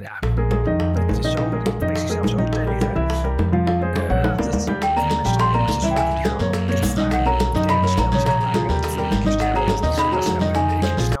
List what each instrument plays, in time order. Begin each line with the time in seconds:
0.22 upright bass A#1, high bongo, high conga
0.37 grand piano G#3 G#4 A#4, high bongo, high conga
0.51 grand piano G#3 G#4 A#4, high bongo, high conga
0.65 upright bass F2, grand piano D#3 D#4 D#5, high bongo, high conga
0.79 high bongo, high conga
0.94 grand piano G#3 G#4 A#4, high bongo, high conga
1.08 upright bass A#1, high bongo, low bongo, high conga
1.24 grand piano D#3 D#4 D#5
1.37 grand piano D#3 D#4 D#5, high bongo, high conga
1.52 grand piano G#3 G#4 A#4, high bongo, high conga
1.66 high bongo, high conga
1.80 upright bass F2, grand piano D#3 D#4 D#5, high bongo, high conga
1.95 high bongo, high conga
2.09 grand piano G#3 G#4 A#4, high bongo, high conga
2.23 upright bass A#1, high bongo, low bongo, high conga
2.38 grand piano D#3 D#4 D#5, high conga
2.53 high bongo, high conga
2.66 grand piano G3 G4 A#4, high bongo, high conga
2.81 grand piano G3 G4 A#4, high bongo, high conga
2.95 upright bass C2, grand piano E3 E4 E5, high bongo, high conga
3.10 high bongo, high conga
3.24 grand piano G3 G4 A#4, high bongo, high conga
3.38 upright bass F2, high bongo, low bongo, high conga
3.52 grand piano F3 F4 F5, high conga
3.67 grand piano F3 F4 F5, high bongo
3.81 grand piano G#3 G#4 C5, high bongo, high conga
3.96 high bongo, high conga
4.10 upright bass A#1, grand piano F#3 F#4 F#5, high conga
4.24 low bongo, high conga
4.38 upright bass C#2, grand piano A#3 A#4 D5, low bongo, high conga
4.53 upright bass D#2, low bongo, high conga
4.67 grand piano G3 G4 G5, low bongo, high conga
4.81 celesta G5, high bongo, high conga, long guiro, maracas
4.96 grand piano A#3 A#4 D5, celesta A#5, high bongo, high conga, maracas
5.10 high bongo, high conga, short guiro, maracas
5.24 upright bass A#1, grand piano G3 G4 G5, high bongo, high conga, short guiro, maracas
5.39 grand piano G3 G4 G5, celesta C6, high bongo, high conga, long guiro, maracas
5.54 grand piano A#3 A#4 D5, celesta A#5, high bongo, high conga, maracas
5.68 upright bass C#2, high bongo, low bongo, high conga, short guiro, maracas
5.82 grand piano E3 E4 E5, high conga, short guiro, maracas
5.91 celesta G5
5.96 grand piano E3 E4 E5, celesta G#5, high bongo, long guiro, maracas
6.11 high bongo, high conga, maracas
6.25 grand piano G#3 G#4 B4, high bongo, high conga, short guiro, maracas
6.39 upright bass F#2, grand piano A#3 A#4 C#5, high bongo, high conga, short guiro, maracas
6.53 high bongo, high conga, long guiro, maracas
6.68 grand piano A#3 A#4 C#5, high bongo, high conga, maracas
6.82 upright bass B1, high bongo, low bongo, high conga, short guiro, maracas
6.97 grand piano D#3 D#4 D#5, high conga, short guiro, maracas
7.11 celesta F#5, high bongo, high conga, long guiro, maracas
7.25 grand piano F#3 F#4 A#4, celesta A#5, high bongo, high conga, maracas
7.40 high bongo, high conga, short guiro, maracas
7.54 upright bass F#2, grand piano D#3 D#4 D#5, high bongo, high conga, short guiro, maracas
7.69 grand piano D#3 D#4 D#5, celesta B5, high bongo, high conga, long guiro, maracas
7.83 grand piano F#3 F#4 A#4, high bongo, high conga, maracas
7.97 upright bass A#1, celesta A#5, high bongo, low bongo, high conga, short guiro, maracas
8.12 grand piano C#3 C#4 C#5, high conga, short guiro, maracas
8.25 grand piano C#3 C#4 C#5, celesta A#5, high bongo, high conga, long guiro, maracas
8.40 high bongo, high conga, maracas
8.54 grand piano F3 F4 G#4, high bongo, high conga, short guiro, maracas
8.68 upright bass D#2, grand piano G3 G4 A#4, high bongo, high conga, short guiro, maracas
8.82 high bongo, high conga, long guiro, maracas
8.97 grand piano G3 G4 A#4, high bongo, high conga, maracas
9.11 upright bass G#1, high bongo, low bongo, high conga, short guiro, maracas
9.25 grand piano D#3 D#4 D#5, high conga, short guiro, maracas
9.39 celesta F#5, high bongo, high conga, long guiro, maracas
9.53 grand piano F#3 F#4 G#4, celesta A#5, high bongo, high conga, maracas
9.68 high bongo, high conga, short guiro, maracas
9.82 upright bass D#2, grand piano D#3 D#4 D#5, high bongo, high conga, short guiro, maracas
9.96 grand piano D#3 D#4 D#5, celesta B5, high bongo, high conga, long guiro, maracas
10.11 grand piano F#3 F#4 G#4, celesta A#5, high bongo, high conga, maracas
10.25 upright bass F2, high bongo, low bongo, high conga, short guiro, maracas
10.39 grand piano D#3 D#4 D#5, high conga, short guiro, maracas
10.54 grand piano D#3 D#4 D#5, celesta G#5, high bongo, high conga, long guiro, maracas
10.68 high bongo, high conga, maracas
10.82 grand piano G#3 G#4 C5, high bongo, high conga, short guiro, maracas
10.97 upright bass A#1, grand piano F3 F4 G#4, high bongo, high conga, short guiro, maracas
11.12 high bongo, high conga, long guiro, maracas